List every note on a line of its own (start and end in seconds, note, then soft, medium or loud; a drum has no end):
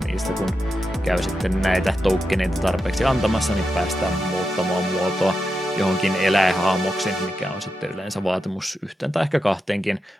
0.00 0.23 A1 medium
0.00 0.22 A2 medium
0.00 0.92 C#3 medium
0.00 0.22 E3 medium
0.00 0.92 E3 medium
0.00 0.22 A3 medium
0.00 0.92 A3 medium
0.00 0.23 C#4 medium
0.00 2.75 E4 medium
0.00 0.20 E4 medium
0.00 0.23 A4 medium
0.00 kick loud
0.00 closed hi-hat medium
0.24 0.57 A1 medium
0.24 0.36 A2 medium
0.24 0.36 E3 medium
0.24 0.36 A3 medium
0.24 0.36 C#4 medium
0.24 0.54 E4 medium
0.24 0.54 A4 medium
0.24 0.37 A4 loud
0.24 0.54 C#5 medium
0.24 closed hi-hat medium
0.37 closed hi-hat soft
0.48 kick loud
0.48 closed hi-hat medium
0.60 0.92 A1 medium
0.60 0.78 E4 medium
0.60 0.78 A4 medium
0.60 0.78 C#5 loud
0.60 closed hi-hat soft
0.71 closed hi-hat medium
0.83 closed hi-hat medium
0.93 1.27 E2 loud
0.93 2.77 D3 medium
0.93 2.06 E3 medium
0.93 2.77 G3 medium
0.93 2.07 B3 medium
0.93 2.77 B3 medium
0.93 1.26 B3 medium
0.93 1.26 D4 medium
0.93 2.07 D4 medium
0.93 1.26 E4 medium
0.93 1.26 G4 medium
0.93 2.07 G4 medium
0.93 1.26 D5 loud
0.93 kick loud
0.93 closed hi-hat medium
1.06 closed hi-hat soft
1.17 closed hi-hat medium
1.29 1.61 E2 medium
1.29 1.61 B3 medium
1.29 1.61 D4 medium
1.29 1.61 E4 medium
1.29 1.61 G4 medium
1.29 1.61 E5 loud
1.29 closed hi-hat medium
1.40 kick loud
1.40 closed hi-hat medium
1.52 closed hi-hat soft
1.63 1.84 E2 medium
1.63 1.82 B3 medium
1.63 1.82 D4 medium
1.63 1.82 E4 medium
1.63 1.82 G4 medium
1.63 1.82 E5 loud
1.63 closed hi-hat medium
1.75 closed hi-hat medium
1.87 2.07 E2 medium
1.87 2.05 B3 medium
1.87 2.05 G4 medium
1.87 kick loud
1.87 closed hi-hat medium
1.98 closed hi-hat soft
2.10 2.42 E2 medium
2.10 2.39 B3 medium
2.10 2.39 D4 medium
2.10 2.39 E4 medium
2.10 2.39 G4 medium
2.10 2.39 D5 medium
2.10 closed hi-hat medium
2.21 closed hi-hat soft
2.33 kick loud
2.33 closed hi-hat medium
2.44 2.77 E2 medium
2.44 2.62 B3 medium
2.44 2.62 D4 medium
2.44 2.62 E4 medium
2.44 2.62 G4 medium
2.44 2.62 D5 loud
2.44 closed hi-hat soft
2.55 2.76 E3 medium
2.55 2.76 B3 medium
2.55 2.76 D4 medium
2.55 2.76 G4 medium
2.55 closed hi-hat medium
2.67 closed hi-hat medium
2.77 4.13 D2 medium
2.77 7.24 D3 medium
2.77 7.48 F#3 medium
2.77 7.24 F#3 medium
2.77 7.49 A3 medium
2.77 7.24 A3 medium
2.77 7.50 D4 medium
2.77 7.24 F#4 medium
2.77 7.24 A4 medium
2.77 7.51 A4 medium
2.77 7.24 D5 medium
2.77 kick loud